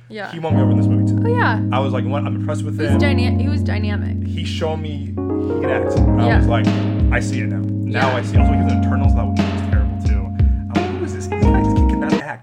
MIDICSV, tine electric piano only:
0, 0, Header, 1, 2, 480
1, 0, Start_track
1, 0, Key_signature, -4, "major"
1, 0, Tempo, 681818
1, 360, Time_signature, 4, 2, 24, 8
1, 8597, End_track
2, 0, Start_track
2, 0, Title_t, "Tine electric piano"
2, 0, Program_c, 0, 4
2, 350, Note_on_c, 0, 44, 69
2, 362, Note_on_c, 0, 55, 68
2, 371, Note_on_c, 0, 58, 60
2, 381, Note_on_c, 0, 60, 64
2, 392, Note_on_c, 0, 63, 71
2, 482, Control_c, 0, 64, 127
2, 2007, Note_off_c, 0, 44, 0
2, 2013, Note_off_c, 0, 55, 0
2, 2017, Note_off_c, 0, 58, 0
2, 2022, Note_off_c, 0, 60, 0
2, 2025, Note_on_c, 0, 42, 71
2, 2028, Note_off_c, 0, 63, 0
2, 2034, Note_on_c, 0, 56, 62
2, 2044, Note_on_c, 0, 58, 58
2, 2049, Control_c, 0, 64, 0
2, 2055, Note_on_c, 0, 61, 63
2, 2065, Note_on_c, 0, 64, 64
2, 2109, Note_off_c, 0, 64, 0
2, 2110, Note_on_c, 0, 65, 67
2, 2152, Control_c, 0, 64, 127
2, 3459, Note_off_c, 0, 61, 0
2, 3487, Note_off_c, 0, 65, 0
2, 3643, Note_on_c, 0, 66, 60
2, 3647, Note_on_c, 0, 61, 51
2, 3723, Note_off_c, 0, 66, 0
2, 3726, Note_off_c, 0, 61, 0
2, 3729, Note_on_c, 0, 68, 60
2, 3733, Note_on_c, 0, 63, 46
2, 3865, Note_off_c, 0, 68, 0
2, 3868, Note_off_c, 0, 63, 0
2, 3872, Note_on_c, 0, 70, 61
2, 3877, Note_on_c, 0, 65, 45
2, 3924, Note_off_c, 0, 42, 0
2, 3929, Note_off_c, 0, 56, 0
2, 3934, Note_off_c, 0, 58, 0
2, 3957, Note_off_c, 0, 70, 0
2, 3960, Note_off_c, 0, 65, 0
2, 3969, Note_on_c, 0, 72, 70
2, 3970, Note_on_c, 0, 66, 59
2, 4105, Note_off_c, 0, 72, 0
2, 4106, Note_off_c, 0, 66, 0
2, 4125, Note_on_c, 0, 73, 60
2, 4129, Note_on_c, 0, 68, 56
2, 4192, Note_on_c, 0, 44, 74
2, 4201, Note_on_c, 0, 55, 66
2, 4209, Control_c, 0, 64, 0
2, 4209, Note_on_c, 0, 58, 63
2, 4219, Note_on_c, 0, 60, 68
2, 4230, Note_on_c, 0, 62, 60
2, 4271, Note_off_c, 0, 62, 0
2, 4277, Note_on_c, 0, 63, 74
2, 4345, Note_off_c, 0, 73, 0
2, 4347, Note_off_c, 0, 68, 0
2, 4349, Control_c, 0, 64, 127
2, 5848, Note_off_c, 0, 44, 0
2, 5852, Note_off_c, 0, 55, 0
2, 5856, Note_off_c, 0, 58, 0
2, 5861, Note_off_c, 0, 60, 0
2, 5871, Note_on_c, 0, 42, 71
2, 5882, Note_on_c, 0, 56, 72
2, 5888, Control_c, 0, 64, 0
2, 5889, Note_on_c, 0, 58, 61
2, 5891, Note_off_c, 0, 63, 0
2, 5901, Note_on_c, 0, 61, 67
2, 5911, Note_on_c, 0, 77, 87
2, 6014, Control_c, 0, 64, 127
2, 7767, Note_off_c, 0, 42, 0
2, 7773, Note_off_c, 0, 56, 0
2, 7776, Note_off_c, 0, 58, 0
2, 7782, Note_off_c, 0, 61, 0
2, 7787, Note_off_c, 0, 77, 0
2, 8036, Note_on_c, 0, 56, 66
2, 8049, Note_on_c, 0, 58, 58
2, 8050, Control_c, 0, 64, 0
2, 8061, Note_on_c, 0, 60, 60
2, 8076, Note_on_c, 0, 63, 70
2, 8192, Control_c, 0, 64, 127
2, 8597, Note_off_c, 0, 56, 0
2, 8597, Note_off_c, 0, 58, 0
2, 8597, Note_off_c, 0, 60, 0
2, 8597, Note_off_c, 0, 63, 0
2, 8597, End_track
0, 0, End_of_file